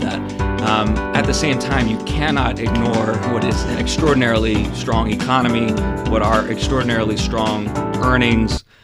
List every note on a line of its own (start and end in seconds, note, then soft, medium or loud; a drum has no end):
0.00 0.39 G3 medium
0.00 0.07 B3 medium
0.00 0.40 D4 medium
0.00 0.40 F#4 medium
0.00 0.40 B4 medium
0.00 closed hi-hat soft
0.11 0.26 G1 medium
0.11 0.22 D4 medium
0.11 closed hi-hat medium
0.29 muted clean electric guitar stroke soft
0.29 closed hi-hat medium
0.39 0.54 G2 medium
0.39 0.80 G3 medium
0.39 0.80 D4 medium
0.39 0.80 F#4 medium
0.39 0.81 B4 medium
0.39 kick medium
0.39 closed hi-hat medium
0.58 0.64 B3 medium
0.58 closed hi-hat medium
0.67 0.76 D2 soft
0.67 0.79 B3 medium
0.67 snare loud
0.67 clap medium
0.67 closed hi-hat medium
0.86 0.94 D2 medium
0.86 kick loud
0.86 closed hi-hat medium
0.96 1.18 G3 medium
0.96 1.18 D4 medium
0.96 1.18 F#4 medium
0.96 1.19 B4 medium
0.96 muted clean electric guitar stroke soft
0.96 closed hi-hat medium
1.15 1.22 G#1 medium
1.15 1.21 A3 medium
1.15 closed hi-hat medium
1.24 1.46 G1 medium
1.24 2.02 G3 medium
1.24 1.35 G3 loud
1.24 2.03 D4 medium
1.24 2.03 F#4 medium
1.24 2.03 A4 loud
1.24 kick loud
1.24 closed hi-hat medium
1.43 closed hi-hat medium
1.53 1.64 B3 medium
1.53 closed hi-hat medium
1.71 1.79 A1 medium
1.71 muted clean electric guitar stroke soft
1.71 kick medium
1.71 snare medium
1.71 closed hi-hat medium
1.81 1.92 B3 medium
1.81 snare loud
1.81 clap medium
1.81 closed hi-hat medium
2.00 muted clean electric guitar stroke soft
2.00 closed hi-hat soft
2.09 2.31 G1 medium
2.09 kick medium
2.09 closed hi-hat medium
2.28 2.34 A3 medium
2.28 snare medium
2.28 closed hi-hat soft
2.38 2.52 G1 medium
2.38 muted clean electric guitar stroke soft
2.38 kick medium
2.38 closed hi-hat medium
2.57 closed hi-hat medium
2.66 2.80 F#2 medium
2.66 3.07 G3 medium
2.66 2.78 G3 medium
2.66 3.07 D4 medium
2.66 3.07 F#4 medium
2.66 3.07 B4 medium
2.66 2.93 B5 medium
2.66 kick medium
2.66 closed hi-hat medium
2.85 2.93 G1 medium
2.85 2.91 A3 medium
2.85 closed hi-hat medium
2.94 3.05 B3 medium
2.94 3.21 G5 medium
2.94 snare loud
2.94 clap medium
2.94 closed hi-hat medium
3.13 3.21 G2 medium
3.13 muted clean electric guitar stroke soft
3.13 closed hi-hat medium
3.22 3.44 G3 medium
3.22 3.45 D4 medium
3.22 3.45 F#4 medium
3.22 3.45 D5 medium
3.22 3.49 E5 medium
3.22 closed hi-hat medium
3.42 3.49 F1 medium
3.42 3.47 G3 medium
3.42 closed hi-hat medium
3.51 3.73 E1 loud
3.51 4.29 G3 medium
3.51 4.29 D4 medium
3.51 4.29 E4 medium
3.51 4.30 B4 medium
3.51 kick loud
3.51 closed hi-hat medium
3.51 crash medium
3.51 shaker medium
3.71 muted clean electric guitar stroke soft
3.71 shaker soft
3.80 3.91 B3 medium
3.80 kick medium
3.80 closed hi-hat medium
3.98 4.05 A1 medium
3.98 4.04 D4 medium
3.98 kick loud
3.98 snare medium
3.98 closed hi-hat medium
3.98 shaker medium
4.07 4.29 G1 medium
4.07 4.19 B3 medium
4.07 snare loud
4.07 clap medium
4.07 closed hi-hat medium
4.07 shaker medium
4.27 shaker soft
4.36 muted clean electric guitar stroke soft
4.36 kick medium
4.36 open hi-hat medium
4.36 shaker medium
4.55 4.62 A1 medium
4.55 4.61 B3 medium
4.55 kick medium
4.55 snare medium
4.55 closed hi-hat medium
4.55 shaker soft
4.64 4.79 B1 medium
4.64 4.76 D4 medium
4.64 closed hi-hat medium
4.64 shaker medium
4.84 muted clean electric guitar stroke soft
4.84 shaker soft
4.92 5.07 E2 loud
4.92 kick loud
4.92 closed hi-hat medium
5.12 5.18 B3 medium
5.12 closed hi-hat medium
5.12 shaker medium
5.21 5.33 B3 medium
5.21 snare loud
5.21 clap loud
5.21 closed hi-hat medium
5.21 shaker medium
5.41 5.47 E2 medium
5.41 shaker soft
5.49 5.71 G3 medium
5.49 5.71 D4 medium
5.49 5.72 E4 medium
5.49 5.72 A4 medium
5.49 muted clean electric guitar stroke soft
5.49 closed hi-hat medium
5.49 shaker soft
5.68 5.76 F1 medium
5.68 5.74 A3 medium
5.68 closed hi-hat medium
5.68 shaker soft
5.77 5.92 E1 loud
5.77 6.56 G3 medium
5.77 5.89 G3 loud
5.77 6.56 D4 medium
5.77 6.56 E4 medium
5.77 6.56 B4 medium
5.77 kick loud
5.77 closed hi-hat medium
5.77 shaker medium
5.97 shaker medium
6.05 6.20 G1 medium
6.05 6.17 B3 medium
6.05 kick medium
6.05 closed hi-hat medium
6.24 muted clean electric guitar stroke soft
6.24 kick medium
6.24 snare medium
6.24 closed hi-hat medium
6.24 shaker medium
6.33 6.46 B3 medium
6.33 snare loud
6.33 clap medium
6.33 closed hi-hat medium
6.33 shaker medium
6.53 muted clean electric guitar stroke soft
6.53 shaker soft
6.62 6.84 G1 medium
6.62 kick medium
6.62 open hi-hat medium
6.62 shaker soft
6.81 6.87 B3 medium
6.81 snare medium
6.81 closed hi-hat soft
6.81 shaker soft
6.91 7.05 E1 medium
6.91 muted clean electric guitar stroke soft
6.91 closed hi-hat medium
6.91 shaker medium
7.10 shaker soft
7.18 7.33 E2 loud
7.18 7.30 G3 medium
7.18 kick medium
7.18 closed hi-hat medium
7.38 7.44 B3 medium
7.38 closed hi-hat medium
7.38 shaker medium
7.47 7.58 B3 medium
7.47 snare loud
7.47 clap loud
7.47 closed hi-hat medium
7.47 shaker medium
7.66 7.73 D2 medium
7.66 muted clean electric guitar stroke soft
7.66 shaker soft
7.75 7.90 A1 medium
7.75 7.97 G3 medium
7.75 7.97 D4 medium
7.75 7.98 E4 medium
7.75 7.98 A4 medium
7.75 closed hi-hat medium
7.75 shaker medium
7.94 8.01 G#1 medium
7.94 8.00 G3 medium
7.94 closed hi-hat medium
7.94 shaker soft
8.03 8.25 G1 loud
8.03 8.58 G3 medium
8.03 8.58 D4 medium
8.03 8.58 F#4 medium
8.03 8.58 B4 medium
8.03 kick loud
8.03 closed hi-hat medium
8.03 shaker medium
8.23 muted clean electric guitar stroke soft
8.23 shaker medium
8.31 8.43 B3 medium
8.31 kick loud
8.31 closed hi-hat medium
8.50 8.58 B1 medium
8.50 8.57 D4 medium
8.50 kick medium
8.50 snare medium
8.50 closed hi-hat medium
8.50 shaker medium